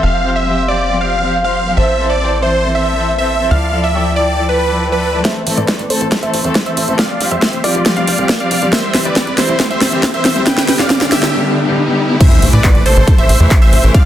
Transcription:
Already playing: E5
0.03 F1 F3 C4 G4 C5 F5
0.25 F3 C4 G4 C5
0.36 E5
0.47 F3 C4 G4 C5 F5
0.68 F3 C4 G4 C5 D5
0.90 F3 C4 G4 C5
1.01 F3 C4 G4 C5 F5
1.23 F3 C4 G4 C5
1.44 F3 C4 G4 C5 F5
1.66 F3 C4 G4 C5
1.77 A1 E3 C4 A4 C5 E5
1.99 E3 C4 A4 C5
2.10 D5
2.21 E3 C4 A4 C5
2.42 E3 C4 A4 C5 E5
2.64 E3 C4 A4 C5
2.75 E3 C4 A4 C5 E5
2.97 E3 C4 A4 C5
3.08 E5
3.18 E3 C4 A4 C5 E5
3.40 E3 C4 A4 C5
3.51 D2 F3 E4 A4 D5 F5
3.73 F3 E4 A4 D5
3.84 E5
3.94 F3 E4 A4 D5 G5
4.16 F3 E4 A4 D5
4.38 F3 E4 A4 D5
4.49 F3 E4 A4 B4 D5
4.71 F3 E4 A4 D5
4.92 F3 E4 A4 B4 D5
5.14 F3 E4 A4 D5
5.25 E3 A3 C4 A4 C5 E5, kick, snare, closed hi-hat, riser
5.47 A1 E3 A3 C4 A4, open hi-hat
5.57 A2 B4 D5, closed hi-hat
5.68 E3 A3 C4 A4, kick, snare, closed hi-hat
5.79 A1, closed hi-hat
5.90 E3 A3 C4 A4 C5, open hi-hat
6.01 A1, closed hi-hat
6.12 E3 A3 C4 A4, kick, snare, closed hi-hat
6.23 A1 E3 A3 C4 A4 C5 E5, closed hi-hat
6.34 A1, open hi-hat
6.44 E2 E3 A3 C4 A4, closed hi-hat
6.55 kick, snare, closed hi-hat
6.66 E3 A3 C4 A4 C5 E5, closed hi-hat
6.77 A1, open hi-hat
6.88 A1 E3 A3 C4 A4, closed hi-hat
6.99 F3 G3 C4 G4 D5 F5, kick, snare, closed hi-hat
7.20 F1 F3 G3 C4 G4, open hi-hat
7.31 F2 C5 E5, closed hi-hat
7.42 F3 G3 C4 G4, kick, snare, closed hi-hat
7.53 F1, closed hi-hat
7.64 F3 G3 C4 F4 G4 D5, kick, open hi-hat
7.75 F1, closed hi-hat
7.86 F3 G3 C4 G4, kick, snare, closed hi-hat
7.97 F1 F3 G3 C4 G4 D5 F5, closed hi-hat
8.07 F1, open hi-hat
8.18 C2 F3 G3 C4 G4, closed hi-hat
8.29 kick, snare, closed hi-hat
8.40 F3 G3 C4 G4 D5 F5, closed hi-hat
8.51 F1, open hi-hat
8.62 F1 F3 G3 C4 G4, closed hi-hat
8.72 E3 G3 C4 G4 C5 E5, kick, snare, closed hi-hat
8.94 C2 E3 G3 C4 G4, snare, open hi-hat
9.05 G1 B4 D5, closed hi-hat
9.16 E3 G3 C4 G4, kick, snare, closed hi-hat
9.27 C2, closed hi-hat
9.38 E3 G3 C4 E4 G4 C5, snare, open hi-hat
9.49 C2, closed hi-hat
9.60 E3 G3 C4 G4, kick, snare, closed hi-hat
9.70 C2 E3 G3 C4 G4 C5 E5, closed hi-hat
9.81 C2, snare, open hi-hat
9.92 G1 E3 G3 C4 G4, closed hi-hat
10.03 kick, snare, closed hi-hat
10.14 E3 G3 C4 G4 C5 E5, closed hi-hat
10.25 C2, snare, open hi-hat
10.36 C2 E3 G3 C4 G4, closed hi-hat
10.46 D3 G3 B3 G4 B4 G5, kick, snare, closed hi-hat
10.58 snare
10.68 G1 D3 G3 B3 G4, snare, open hi-hat
10.79 G2 D5 F5, snare, closed hi-hat
10.90 D3 G3 B3 G4, kick, snare, closed hi-hat
11.01 G1, snare, closed hi-hat
11.12 D3 G3 B3 G4 E5, kick, snare, open hi-hat
11.23 G1, snare
11.34 D3 G3 B3 G4
11.44 D3 G3 B3 G4
11.66 D3 G3 B3 G4
11.88 D3 G3 B3 G4
12.10 D3 G3 B3 G4
12.20 C3 E3 A3 E4 C5 E5, kick, closed hi-hat, crash, impact
12.31 closed hi-hat
12.42 A1 C3 E3 A3 E4, open hi-hat
12.53 A2 B4 D5, closed hi-hat
12.64 C3 E3 A3 E4, kick, clap, closed hi-hat
12.75 A1, closed hi-hat
12.86 C3 E3 A3 E4 A4 C5, open hi-hat
12.97 A1, closed hi-hat
13.07 C3 E3 A3 E4, kick, closed hi-hat
13.18 A1 C3 E3 A3 E4 C5 E5, closed hi-hat
13.29 A1, open hi-hat
13.40 E2 C3 E3 A3 E4
13.51 kick, clap, closed hi-hat
13.62 C3 E3 A3 E4 C5 E5, closed hi-hat
13.73 A1, open hi-hat
13.84 A1 C3 E3 A3 E4, closed hi-hat
13.94 F3 G3 C4 G4 D5 F5, kick, closed hi-hat

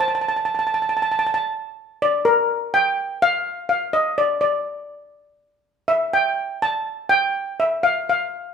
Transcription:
0.00 A5
0.08 A5
0.15 A5
0.21 A5
0.29 A5
0.36 A5
0.45 A5
0.55 A5
0.59 A5
0.67 A5
0.74 A5
0.82 A5
0.89 A5
0.97 A5
1.02 A5
1.12 A5
1.19 A5
1.27 A5
1.34 A5
2.02 D5
2.25 A#4
2.74 G5
3.22 F5
3.69 F5
3.93 D#5
4.18 D5
4.41 D5
5.88 E5
6.13 G5
6.62 A5
7.09 G5
7.60 E5
7.83 F5
8.09 F5

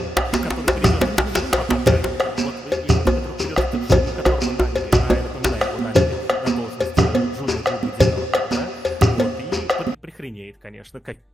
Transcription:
0.00 djembe tone
0.17 bombo rim, cowbell, djembe slap, high conga
0.33 djembe slap, high conga, shekere
0.51 bombo rim, djembe slap
0.67 cowbell, djembe slap, djembe tone, shekere
0.84 bombo rim, bombo low, djembe slap, djembe bass, low conga, shekere
1.01 cowbell, djembe slap, high conga
1.18 djembe slap, high conga
1.35 djembe slap, djembe tone, shekere
1.53 bombo rim, cowbell, djembe slap, shekere
1.69 djembe slap, high conga
1.86 bombo low, cowbell, djembe slap, high conga, low conga, djembe bass, shekere
2.04 djembe slap, djembe tone
2.20 bombo rim, cowbell, high conga
2.38 djembe slap, high conga, shekere
2.56 bombo rim
2.72 cowbell, djembe tone, shekere
2.89 bombo rim, bombo low, low conga, djembe bass, shekere
3.05 cowbell, high conga, djembe tone
3.22 high conga
3.39 djembe slap, djembe tone, shekere
3.56 bombo rim, cowbell, djembe tone, shekere
3.73 high conga
3.89 bombo low, cowbell, djembe tone, low conga, djembe bass, shekere
4.06 bombo rim, djembe slap, high conga, shekere
4.25 bombo rim, cowbell, high conga, djembe tone, shekere
4.41 bombo rim, djembe slap, high conga, shekere
4.59 bombo rim, djembe tone
4.75 cowbell, djembe tone, high conga, shekere
4.92 bombo rim, bombo low, djembe slap, djembe tone, low conga, djembe bass, shekere
5.10 bombo rim, cowbell, djembe tone, high conga
5.44 djembe slap, high conga, djembe tone, shekere
5.61 bombo rim, cowbell, high conga, shekere
5.79 djembe slap, high conga
5.95 bombo low, cowbell, high conga, djembe bass, low conga, shekere
6.13 djembe tone
6.30 bombo rim, cowbell, high conga
6.46 djembe slap, high conga, shekere
6.65 bombo rim, djembe slap
6.80 cowbell, djembe tone, shekere
6.97 bombo rim, bombo low, low conga, djembe bass, shekere
7.15 cowbell, high conga
7.33 high conga
7.48 djembe slap, djembe tone, shekere
7.66 bombo rim, cowbell, shekere
7.83 high conga
8.00 bombo low, cowbell, high conga, low conga, djembe bass, shekere
8.17 djembe tone
8.34 bombo rim, cowbell, high conga
8.51 djembe slap, high conga, shekere
8.68 bombo rim, djembe slap
8.85 cowbell, djembe tone, shekere
9.01 bombo rim, bombo low, low conga, djembe bass, shekere
9.18 cowbell, high conga
9.36 high conga
9.52 djembe slap, djembe tone, shekere
9.69 bombo rim, cowbell, shekere
9.87 high conga

